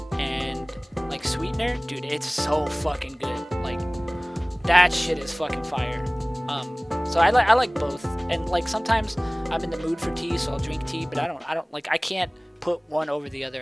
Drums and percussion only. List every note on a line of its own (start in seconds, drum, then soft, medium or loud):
0.12 kick loud
0.12 shaker medium
0.26 shaker medium
0.40 cross-stick loud
0.40 closed hi-hat medium
0.40 shaker medium
0.54 shaker medium
0.68 cross-stick medium
0.68 shaker medium
0.83 shaker medium
0.97 cross-stick medium
0.97 closed hi-hat medium
0.97 shaker medium
1.11 shaker medium
1.25 kick medium
1.25 shaker medium
1.39 shaker medium
1.54 kick loud
1.54 closed hi-hat medium
1.54 shaker medium
1.68 shaker medium
1.82 shaker medium
1.96 shaker soft
2.10 closed hi-hat medium
2.10 shaker soft
2.24 shaker medium
2.38 shaker medium
2.52 shaker medium
2.66 cross-stick medium
2.66 closed hi-hat medium
2.66 shaker medium
2.81 kick medium
2.81 shaker medium
2.95 cross-stick medium
2.95 shaker medium
3.09 shaker medium
3.23 cross-stick medium
3.23 closed hi-hat medium
3.23 shaker medium
3.37 shaker medium
3.51 kick medium
3.51 shaker medium
3.66 shaker soft
3.80 kick medium
3.80 closed hi-hat medium
3.80 shaker soft
3.94 shaker medium
4.08 cross-stick medium
4.08 shaker medium
4.22 shaker soft
4.36 kick loud
4.36 closed hi-hat medium
4.36 shaker soft
4.51 shaker medium
4.65 kick loud
4.65 shaker medium
4.79 shaker medium
4.93 cross-stick medium
4.93 closed hi-hat medium
4.93 shaker medium
5.07 shaker medium
5.21 cross-stick medium
5.21 shaker medium
5.36 shaker medium
5.50 cross-stick medium
5.50 closed hi-hat medium
5.50 shaker medium
5.64 shaker medium
5.78 kick medium
5.78 shaker medium
5.92 shaker soft
6.06 kick medium
6.06 closed hi-hat medium
6.06 shaker medium
6.20 shaker medium
6.35 shaker medium
6.49 shaker soft
6.63 closed hi-hat medium
6.63 shaker medium
6.77 shaker medium
6.91 shaker medium
7.05 shaker medium
7.20 cross-stick medium
7.20 closed hi-hat medium
7.20 shaker medium
7.34 shaker medium
7.48 cross-stick medium
7.48 shaker medium
7.62 shaker medium
7.76 cross-stick medium
7.76 closed hi-hat medium
7.76 shaker medium
7.90 shaker medium
8.04 kick medium
8.04 shaker medium
8.19 shaker soft
8.33 kick medium
8.33 closed hi-hat medium
8.33 shaker medium
8.47 shaker medium
8.61 shaker medium
8.75 shaker soft
8.89 kick loud
8.89 closed hi-hat medium
8.89 shaker medium
9.04 shaker medium
9.17 kick loud
9.17 shaker medium
9.31 shaker medium
9.46 cross-stick medium
9.46 closed hi-hat medium
9.46 shaker medium
9.60 shaker medium
9.74 cross-stick medium
9.74 shaker medium
9.88 shaker medium
10.02 cross-stick medium
10.02 closed hi-hat medium
10.02 shaker soft
10.16 shaker medium
10.30 kick medium
10.30 shaker medium
10.45 shaker medium
10.59 kick medium
10.59 closed hi-hat medium
10.59 shaker soft
10.73 shaker medium
10.87 shaker medium
11.01 shaker soft
11.15 closed hi-hat medium
11.15 shaker medium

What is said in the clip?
and like sweetener. Dude, it's so fucking good. Like that shit is fucking fire. Um, so I like I like both, and like sometimes I'm in the mood for tea, so I'll drink tea. But I don't I don't like I can't put one over the other.